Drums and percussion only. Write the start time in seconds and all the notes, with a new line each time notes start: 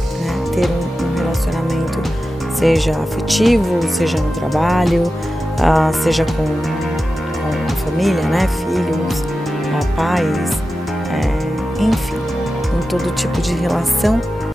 0.11 closed hi-hat
0.28 closed hi-hat
0.46 closed hi-hat
0.64 kick, snare, clap, closed hi-hat
0.81 closed hi-hat
0.99 closed hi-hat
1.17 closed hi-hat
1.34 kick, closed hi-hat
1.52 closed hi-hat
1.70 closed hi-hat
1.88 closed hi-hat
2.05 kick, snare, clap, closed hi-hat
2.23 closed hi-hat
2.40 closed hi-hat
2.58 closed hi-hat
2.75 kick, closed hi-hat
2.93 closed hi-hat
3.11 closed hi-hat
3.28 closed hi-hat
3.46 kick, snare, clap, closed hi-hat
3.64 closed hi-hat
3.81 closed hi-hat
3.99 closed hi-hat
4.17 kick, closed hi-hat
4.34 closed hi-hat
4.52 closed hi-hat
4.70 closed hi-hat
4.87 kick, snare, clap, closed hi-hat
5.05 closed hi-hat
5.23 closed hi-hat
5.40 closed hi-hat
5.58 kick, closed hi-hat
5.75 closed hi-hat
5.93 closed hi-hat
6.11 closed hi-hat
6.28 kick, snare, clap, closed hi-hat
6.46 closed hi-hat
6.64 closed hi-hat
6.81 closed hi-hat
6.99 kick, closed hi-hat
7.16 closed hi-hat
7.34 closed hi-hat
7.52 closed hi-hat
7.69 kick, snare, clap, closed hi-hat
7.87 closed hi-hat
8.05 closed hi-hat
8.22 closed hi-hat
8.40 kick, closed hi-hat
8.58 closed hi-hat
8.75 closed hi-hat
8.93 closed hi-hat
9.11 kick, snare, clap, closed hi-hat
9.28 closed hi-hat
9.46 closed hi-hat
9.64 closed hi-hat
9.81 kick, closed hi-hat
9.99 closed hi-hat
10.17 closed hi-hat
10.34 closed hi-hat
10.52 kick, snare, clap, closed hi-hat
10.70 closed hi-hat
10.87 closed hi-hat
11.05 closed hi-hat
11.22 kick, closed hi-hat
11.40 closed hi-hat
11.58 closed hi-hat
11.75 closed hi-hat
11.93 kick, snare, clap, closed hi-hat
12.11 closed hi-hat
12.28 closed hi-hat
12.46 closed hi-hat
12.64 kick, closed hi-hat
12.82 closed hi-hat
12.99 closed hi-hat
13.17 closed hi-hat
13.34 kick, snare, clap, closed hi-hat
13.52 closed hi-hat
13.70 closed hi-hat
13.88 closed hi-hat
14.05 kick, closed hi-hat
14.23 closed hi-hat
14.41 closed hi-hat